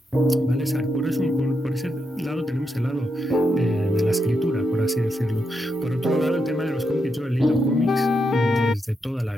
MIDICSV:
0, 0, Header, 1, 3, 480
1, 0, Start_track
1, 0, Tempo, 909091
1, 70, Time_signature, 4, 2, 24, 8
1, 4615, End_track
2, 0, Start_track
2, 0, Title_t, "Alto saxophone"
2, 0, Program_c, 0, 65
2, 4158, Note_on_c, 0, 67, 91
2, 4397, Note_on_c, 0, 70, 102
2, 4405, Note_off_c, 0, 67, 0
2, 4615, Note_off_c, 0, 70, 0
2, 4615, End_track
3, 0, Start_track
3, 0, Title_t, "FM electric piano"
3, 0, Program_c, 1, 5
3, 67, Note_on_c, 1, 48, 65
3, 70, Note_on_c, 1, 60, 56
3, 76, Note_on_c, 1, 62, 58
3, 80, Note_on_c, 1, 63, 59
3, 84, Note_on_c, 1, 70, 69
3, 160, Control_c, 1, 64, 127
3, 1727, Note_off_c, 1, 48, 0
3, 1729, Note_off_c, 1, 60, 0
3, 1732, Note_off_c, 1, 62, 0
3, 1734, Note_off_c, 1, 63, 0
3, 1736, Note_off_c, 1, 70, 0
3, 1744, Note_on_c, 1, 53, 68
3, 1749, Note_on_c, 1, 60, 57
3, 1753, Note_on_c, 1, 63, 60
3, 1757, Control_c, 1, 64, 0
3, 1757, Note_on_c, 1, 67, 64
3, 1762, Note_on_c, 1, 69, 70
3, 1860, Control_c, 1, 64, 127
3, 3166, Note_off_c, 1, 53, 0
3, 3169, Note_off_c, 1, 60, 0
3, 3171, Note_off_c, 1, 63, 0
3, 3173, Note_off_c, 1, 67, 0
3, 3175, Note_off_c, 1, 69, 0
3, 3190, Note_on_c, 1, 53, 56
3, 3192, Note_on_c, 1, 60, 49
3, 3194, Note_on_c, 1, 63, 49
3, 3196, Note_on_c, 1, 67, 52
3, 3198, Note_on_c, 1, 70, 50
3, 3231, Note_off_c, 1, 70, 0
3, 3233, Note_on_c, 1, 72, 59
3, 3670, Note_off_c, 1, 53, 0
3, 3671, Note_off_c, 1, 60, 0
3, 3672, Note_off_c, 1, 63, 0
3, 3673, Note_off_c, 1, 67, 0
3, 3678, Control_c, 1, 64, 0
3, 3692, Note_off_c, 1, 72, 0
3, 3908, Note_on_c, 1, 48, 67
3, 3912, Note_on_c, 1, 60, 65
3, 3917, Note_on_c, 1, 62, 62
3, 3921, Note_on_c, 1, 63, 66
3, 3925, Note_on_c, 1, 58, 75
3, 4005, Control_c, 1, 64, 127
3, 4615, Note_off_c, 1, 48, 0
3, 4615, Note_off_c, 1, 58, 0
3, 4615, Note_off_c, 1, 60, 0
3, 4615, Note_off_c, 1, 62, 0
3, 4615, Note_off_c, 1, 63, 0
3, 4615, End_track
0, 0, End_of_file